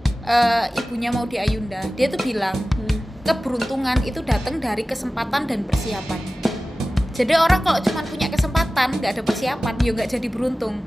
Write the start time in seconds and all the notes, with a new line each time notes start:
0.05 kick, closed hi-hat, muted conga
0.42 closed hi-hat, high conga
0.76 cross-stick, closed hi-hat, muted conga
1.12 closed hi-hat, muted conga, high conga, low conga
1.48 kick, closed hi-hat, muted conga
1.82 closed hi-hat, muted conga, high conga
2.01 high conga
2.19 cross-stick, closed hi-hat, muted conga
2.37 cross-stick
2.54 closed hi-hat, muted conga, high conga, low conga
2.72 kick
2.89 kick, closed hi-hat, muted conga
3.26 closed hi-hat, high conga
3.60 cross-stick, closed hi-hat
3.96 kick, closed hi-hat, high conga, low conga
4.31 kick, crash
5.73 kick, crash, muted conga, low conga
5.92 closed hi-hat
6.09 closed hi-hat, high conga
6.27 closed hi-hat
6.43 snare, closed hi-hat, muted conga
6.80 closed hi-hat, high conga, low conga
6.96 kick, closed hi-hat
7.15 closed hi-hat
7.49 kick, closed hi-hat, muted conga, high conga
7.68 closed hi-hat, high conga
7.86 snare, closed hi-hat
8.04 snare, closed hi-hat
8.21 closed hi-hat, muted conga, high conga, low conga
8.39 kick, closed hi-hat
8.56 kick, closed hi-hat, muted conga, low conga
8.76 closed hi-hat
8.93 closed hi-hat, muted conga, high conga
9.10 closed hi-hat
9.27 snare, closed hi-hat, muted conga
9.45 closed hi-hat
9.63 closed hi-hat, muted conga, high conga, low conga
9.79 kick, closed hi-hat
9.98 closed hi-hat, muted conga
10.16 closed hi-hat